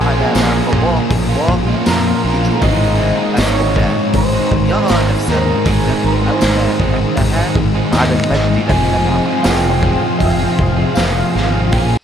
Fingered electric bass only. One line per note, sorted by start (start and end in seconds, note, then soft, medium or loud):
0.00 0.22 A#1 medium
0.35 0.60 A#1 medium
0.73 0.97 A#1 medium
1.10 1.35 A#1 medium
1.48 1.73 A#1 medium
1.87 2.12 F2 medium
2.24 2.49 A#1 medium
2.62 3.11 G#1 medium
3.38 3.87 G#1 medium
4.14 4.38 G#1 medium
4.51 4.76 G#1 medium
4.90 5.15 G#1 medium
5.28 5.52 D#2 medium
5.66 5.90 G#1 medium
6.04 6.28 G#1 medium
6.42 6.66 G#1 medium
6.79 7.04 G#1 medium
7.18 7.42 G#1 medium
7.55 7.80 G#1 medium
7.93 8.17 D#2 medium
8.31 8.55 G#1 medium
8.70 9.18 F1 medium
9.45 9.94 F1 medium
10.21 10.45 F1 medium
10.59 10.84 F1 medium
10.97 11.21 F1 medium
11.35 11.73 G#1 medium
11.73 11.97 A#1 medium